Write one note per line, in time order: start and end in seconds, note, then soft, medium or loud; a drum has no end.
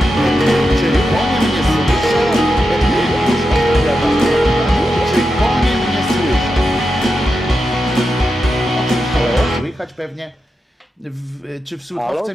0.00 0.24 F#1 loud
0.00 0.23 F#2 loud
0.00 0.23 C#3 loud
0.00 0.24 F#3 loud
0.00 0.24 A3 loud
0.00 0.25 C#4 loud
0.00 0.25 F#4 loud
0.00 1.82 A4 medium
0.00 1.83 C#5 medium
0.00 1.83 F#5 medium
0.00 kick loud
0.00 open hi-hat medium
0.24 0.47 F#1 loud
0.24 0.44 F#2 medium
0.24 0.45 C#3 medium
0.24 0.45 F#3 medium
0.24 0.46 A3 loud
0.24 0.46 C#4 loud
0.24 0.46 F#4 loud
0.37 snare soft
0.45 0.70 F#1 medium
0.45 0.68 F#2 medium
0.45 0.69 C#3 medium
0.45 0.69 F#3 medium
0.45 0.70 A3 medium
0.45 0.70 C#4 medium
0.45 0.70 F#4 medium
0.45 snare loud
0.45 clap loud
0.45 open hi-hat medium
0.69 0.94 C#2 medium
0.69 0.92 F#2 medium
0.69 0.92 C#3 loud
0.69 0.93 F#3 loud
0.69 0.93 A3 loud
0.69 0.94 C#4 loud
0.69 0.94 F#4 loud
0.69 kick medium
0.69 clap medium
0.93 1.17 F#1 loud
0.93 1.15 F#2 medium
0.93 1.15 C#3 medium
0.93 1.17 F#3 medium
0.93 1.17 A3 loud
0.93 1.17 C#4 loud
0.93 1.17 F#4 loud
0.93 kick loud
0.93 open hi-hat medium
1.16 1.40 F#1 medium
1.16 1.38 F#2 loud
1.16 1.39 C#3 medium
1.16 1.39 F#3 loud
1.16 1.39 A3 loud
1.16 1.40 C#4 loud
1.16 1.40 F#4 loud
1.39 1.64 F#1 loud
1.39 1.62 F#2 medium
1.39 1.63 C#3 medium
1.39 1.63 F#3 medium
1.39 1.64 A3 medium
1.39 1.64 C#4 loud
1.39 1.64 F#4 loud
1.39 snare loud
1.39 clap loud
1.39 open hi-hat medium
1.64 1.87 F#1 medium
1.64 1.86 F#2 medium
1.64 1.86 C#3 medium
1.64 1.86 F#3 loud
1.64 1.87 A3 loud
1.64 1.87 C#4 loud
1.64 1.87 F#4 loud
1.64 kick medium
1.86 2.09 E1 loud
1.86 2.09 E2 loud
1.86 2.09 B2 loud
1.86 2.10 E3 loud
1.86 2.10 G#3 loud
1.86 2.11 B3 loud
1.86 2.11 G#4 loud
1.86 5.58 G#4 medium
1.86 5.59 B4 medium
1.86 5.13 E5 medium
1.86 kick loud
1.86 crash loud
2.09 2.33 E1 medium
2.09 2.33 E2 medium
2.09 2.33 B2 medium
2.09 2.34 E3 medium
2.09 2.35 G#3 loud
2.09 2.35 B3 loud
2.09 2.35 G#4 loud
2.33 2.57 E1 loud
2.33 2.57 E2 medium
2.33 2.56 B2 medium
2.33 2.58 E3 medium
2.33 2.58 G#3 medium
2.33 2.59 B3 loud
2.33 2.59 G#4 loud
2.33 snare loud
2.33 clap loud
2.33 open hi-hat medium
2.57 2.80 E1 medium
2.57 2.80 E2 loud
2.57 2.81 B2 loud
2.57 2.81 E3 loud
2.57 2.82 G#3 loud
2.57 2.82 B3 loud
2.57 2.83 G#4 loud
2.57 kick medium
2.57 clap medium
2.81 3.04 E1 loud
2.81 3.04 E2 medium
2.81 3.04 B2 medium
2.81 3.04 E3 medium
2.81 3.05 G#3 medium
2.81 3.06 B3 medium
2.81 3.06 G#4 medium
2.81 kick loud
2.81 open hi-hat medium
3.04 3.27 E1 medium
3.04 3.27 E2 loud
3.04 3.27 B2 loud
3.04 3.28 E3 loud
3.04 3.28 G#3 loud
3.04 3.29 B3 loud
3.04 3.28 G#4 loud
3.27 3.73 E1 loud
3.27 3.50 E2 medium
3.27 3.51 B2 medium
3.27 3.51 E3 loud
3.27 3.52 G#3 loud
3.27 3.52 B3 medium
3.27 3.52 G#4 loud
3.27 snare loud
3.27 clap loud
3.27 open hi-hat medium
3.51 3.73 E2 medium
3.51 3.73 B2 loud
3.51 3.74 E3 loud
3.51 3.74 G#3 medium
3.51 3.75 B3 loud
3.51 3.75 G#4 loud
3.51 kick medium
3.74 3.96 E1 loud
3.74 3.97 E2 loud
3.74 3.97 B2 loud
3.74 3.98 E3 loud
3.74 3.98 G#3 loud
3.74 3.99 B3 loud
3.74 3.99 G#4 loud
3.74 kick loud
3.74 open hi-hat medium
3.97 4.20 E1 medium
3.97 4.19 E2 medium
3.97 4.20 B2 loud
3.97 4.20 E3 loud
3.97 4.21 G#3 medium
3.97 4.21 B3 loud
3.97 4.21 G#4 loud
4.10 snare soft
4.20 4.44 E1 loud
4.20 4.42 E2 medium
4.20 4.43 B2 medium
4.20 4.44 E3 medium
4.20 4.44 G#3 loud
4.20 4.44 B3 loud
4.20 4.45 G#4 loud
4.20 snare loud
4.20 clap loud
4.20 open hi-hat medium
4.43 4.68 B1 medium
4.43 4.66 E2 loud
4.43 4.67 B2 loud
4.43 4.67 E3 loud
4.43 4.67 G#3 loud
4.43 4.68 B3 loud
4.43 4.68 G#4 loud
4.43 kick medium
4.67 4.91 E1 loud
4.67 4.90 E2 medium
4.67 4.90 B2 medium
4.67 4.91 E3 medium
4.67 4.92 G#3 loud
4.67 4.92 B3 loud
4.67 4.92 G#4 medium
4.67 kick loud
4.67 open hi-hat medium
4.90 5.14 E1 medium
4.90 5.14 E2 medium
4.90 5.15 B2 loud
4.90 5.15 E3 medium
4.90 5.16 G#3 medium
4.90 5.16 B3 loud
4.90 5.17 G#4 loud
4.90 5.13 B5 medium
5.14 5.38 E1 loud
5.14 5.36 E2 medium
5.14 5.37 B2 medium
5.14 5.38 E3 medium
5.14 5.38 G#3 medium
5.14 5.38 B3 medium
5.14 5.39 G#4 loud
5.14 5.58 E5 medium
5.14 snare loud
5.14 clap loud
5.14 open hi-hat medium
5.38 5.61 E1 medium
5.38 5.60 E2 medium
5.38 5.60 B2 medium
5.38 5.61 E3 loud
5.38 5.61 G#3 loud
5.38 5.61 B3 loud
5.38 5.61 G#4 loud
5.38 kick medium
5.62 5.85 F#1 loud
5.62 5.83 F#2 loud
5.62 5.84 C#3 loud
5.62 5.86 F#3 loud
5.62 5.85 A3 loud
5.62 5.86 C#4 loud
5.62 5.87 F#4 loud
5.62 7.46 A4 medium
5.62 7.46 C#5 medium
5.62 7.46 F#5 medium
5.62 kick loud
5.62 open hi-hat medium
5.84 6.07 F#1 medium
5.84 6.08 F#2 medium
5.84 6.08 C#3 medium
5.84 6.09 F#3 loud
5.84 6.09 A3 loud
5.84 6.09 C#4 loud
5.84 6.10 F#4 loud
6.07 6.31 F#1 loud
6.07 6.30 F#2 medium
6.07 6.31 C#3 medium
6.07 6.33 F#3 medium
6.07 6.32 A3 medium
6.07 6.32 C#4 loud
6.07 6.33 F#4 loud
6.07 snare loud
6.07 clap loud
6.07 open hi-hat medium
6.31 6.55 F#1 medium
6.31 6.54 F#2 loud
6.31 6.54 C#3 medium
6.31 6.55 F#3 loud
6.31 6.56 A3 loud
6.31 6.56 C#4 loud
6.31 6.56 F#4 loud
6.31 kick medium
6.31 clap medium
6.55 6.78 F#1 loud
6.55 6.76 F#2 medium
6.55 6.77 C#3 medium
6.55 6.77 F#3 loud
6.55 6.78 A3 medium
6.55 6.78 C#4 loud
6.55 6.78 F#4 loud
6.55 kick loud
6.55 open hi-hat medium
6.78 7.02 F#1 medium
6.78 7.01 F#2 medium
6.78 7.01 C#3 loud
6.78 7.01 F#3 loud
6.78 7.02 A3 loud
6.78 7.03 C#4 loud
6.78 7.03 F#4 loud
7.02 7.48 F#1 loud
7.02 7.24 F#2 loud
7.02 7.25 C#3 medium
7.02 7.26 F#3 loud
7.02 7.26 A3 loud
7.02 7.26 C#4 loud
7.02 7.27 F#4 loud
7.02 snare loud
7.02 clap loud
7.02 open hi-hat medium
7.25 7.48 F#2 loud
7.25 7.48 C#3 loud
7.25 7.47 F#3 loud
7.25 7.48 A3 loud
7.25 7.49 C#4 loud
7.25 7.49 F#4 loud
7.25 kick medium
7.48 7.72 B1 loud
7.48 7.71 B2 loud
7.48 7.72 F#3 loud
7.48 7.72 B3 loud
7.48 7.73 D#4 loud
7.48 7.73 F#4 loud
7.48 9.34 B4 medium
7.48 9.34 D#5 medium
7.48 9.34 F#5 medium
7.48 kick loud
7.48 open hi-hat medium
7.72 7.95 B1 medium
7.72 7.95 B2 loud
7.72 7.96 F#3 medium
7.72 7.97 B3 medium
7.72 7.97 D#4 medium
7.72 7.97 F#4 loud
7.86 snare soft
7.96 8.19 B1 medium
7.96 8.18 B2 medium
7.96 8.18 F#3 medium
7.96 8.19 B3 medium
7.96 8.20 D#4 loud
7.96 8.19 F#4 loud
7.96 snare loud
7.96 clap loud
7.96 open hi-hat medium
8.19 8.42 F#2 loud
8.19 8.42 B2 loud
8.19 8.42 F#3 loud
8.19 8.43 B3 loud
8.19 8.43 D#4 loud
8.19 8.44 F#4 loud
8.19 kick medium
8.43 8.66 B1 medium
8.43 8.66 B2 medium
8.43 8.66 F#3 medium
8.43 8.67 B3 medium
8.43 8.68 D#4 loud
8.43 8.68 F#4 loud
8.43 kick loud
8.43 open hi-hat medium
8.67 8.89 B1 medium
8.67 8.89 B2 loud
8.67 8.90 F#3 medium
8.67 8.90 B3 loud
8.67 8.91 D#4 loud
8.67 8.91 F#4 loud
8.89 9.12 B1 loud
8.89 9.13 B2 medium
8.89 9.13 F#3 medium
8.89 9.14 B3 loud
8.89 9.14 D#4 loud
8.89 9.15 F#4 loud
8.89 snare loud
8.89 clap loud
8.89 open hi-hat medium
9.14 9.36 B1 loud
9.14 9.36 B2 medium
9.14 9.36 F#3 loud
9.14 9.36 B3 loud
9.14 9.36 D#4 loud
9.14 9.36 F#4 loud
9.14 kick medium
9.36 9.59 E1 loud
9.36 9.55 E2 loud
9.36 9.56 B2 loud
9.36 9.56 E3 loud
9.36 9.56 G#3 loud
9.36 9.56 B3 loud
9.36 9.56 E4 loud
9.36 9.58 B4 medium
9.36 9.58 E5 medium
9.36 9.59 G#5 loud
9.36 kick loud
9.36 clap medium
9.36 crash medium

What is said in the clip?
E, Czy konie mnie słyszą? E, Już odpowiadam na pytanie. Czy konie mnie słyszą? Oczywiście Halo? mnie słychać pewnie. W, czy w słuchawce Halo?